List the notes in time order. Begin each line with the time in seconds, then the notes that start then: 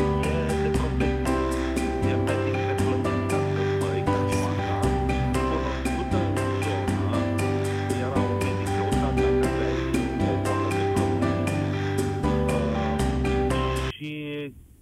Already playing: D2 G4
0.00 G3 B3 D4 B4 B5
0.23 high bongo, high conga, low conga, long guiro, claves, maracas
0.49 G3 G4 G5, muted nylon-string guitar stroke, high conga, low conga, maracas
0.74 C2 G3 B3 D4 G4, high bongo, low bongo, high conga, short guiro, maracas
1.00 G3 B3 D4 G4 G5, high conga, short guiro, claves, maracas
1.25 C3 E3 G3 C4 E4 C5, high bongo, high conga, long guiro, maracas
1.51 high bongo, high conga, maracas
1.76 G3 G4 G5, high bongo, high conga, short guiro, claves, maracas
2.02 G2 E3 G3 C4 E4, high bongo, short guiro, maracas
2.27 C3 C4 C5, high bongo, high conga, long guiro, maracas
2.53 G3 G4 G5, muted nylon-string guitar stroke, high bongo, high conga, claves
2.78 G2 E3 G3 C4 E4, high bongo, low bongo, high conga, short guiro, maracas
3.04 E3 G3 C4 D4 E4 D5 D6, high conga, short guiro, maracas
3.30 D3 G3 B3 D4 G4, high bongo, high conga, long guiro, claves, maracas
3.56 G3 G4 G5, high conga
3.81 high bongo, high conga, short guiro, maracas
4.06 G2 G3 B3 D4 G4 B4 B5, high conga, short guiro, maracas
4.32 high bongo, high conga, low conga, long guiro, claves, maracas
4.58 G3 G4 G5, muted nylon-string guitar stroke, high conga, low conga
4.83 C2 G3 B3 D4 G4, high bongo, low bongo, high conga, short guiro, maracas
5.09 G3 B3 D4 G4 G5, high conga, short guiro, claves, maracas
5.34 C3 E3 G3 C4 E4 C5, high bongo, long guiro, maracas
5.60 high bongo, high conga
5.85 G3 G4 G5, high bongo, high conga, short guiro, claves, maracas
6.11 G2 E3 G3 C4 E4, high bongo, high conga, short guiro, maracas
6.36 C3 C4 C5, high bongo, high conga, long guiro, maracas
6.61 G3 G4 G5, muted nylon-string guitar stroke, high bongo, high conga, claves, maracas
6.88 G2 E3 G3 C4 E4, high bongo, low bongo, high conga, short guiro, maracas
7.13 E3 G3 C4 D4 E4 D5 D6, high conga, short guiro, maracas
7.38 D3 G3 B3 D4 G4, high bongo, high conga, long guiro, claves, maracas
7.64 G3 G4 G5, high conga, maracas
7.90 high bongo, high conga, short guiro, maracas
8.15 G2 G3 B3 D4 G4 B4 B5, high conga, short guiro, maracas
8.41 high bongo, high conga, low conga, long guiro, claves, maracas
8.66 G3 G4 G5, muted nylon-string guitar stroke, high conga, low conga, maracas
8.92 C2 G3 B3 D4 G4, high bongo, low bongo, high conga, short guiro, maracas
9.17 G3 B3 D4 G4 G5, high conga, short guiro, claves, maracas
9.43 C3 E3 G3 C4 E4 C5, high bongo, high conga, long guiro, maracas
9.69 high bongo, high conga
9.94 G3 G4 G5, high bongo, high conga, short guiro, claves, maracas
10.20 G2 E3 G3 C4 E4, high bongo, short guiro, maracas
10.45 C3 C4 C5, high bongo, high conga, long guiro, maracas
10.71 G3 G4 G5, muted nylon-string guitar stroke, high bongo, high conga, claves, maracas
10.96 G2 E3 G3 C4 E4, high bongo, low bongo, high conga, short guiro, maracas
11.22 E3 G3 C4 D4 E4 D5 D6, high conga, short guiro, maracas
11.46 D3 G3 B3 D4 G4, high bongo, high conga, long guiro, claves, maracas
11.73 G3 G4 G5, high conga
11.98 high bongo, high conga, short guiro, maracas
12.23 D2 G3 B3 D4 G4 B4 B5, high conga, short guiro, maracas
12.49 high bongo, high conga, low conga, long guiro, claves, maracas
12.74 G3 G4 G5, muted nylon-string guitar stroke, high conga
12.99 C2 G3 B3 D4 G4, high bongo, low bongo, high conga, short guiro, maracas
13.24 G3 B3 D4 G4 G5, high conga, short guiro, claves, maracas
13.49 C3 E3 G3 C4 E4 C5, high bongo, long guiro, maracas
13.76 high bongo, high conga, maracas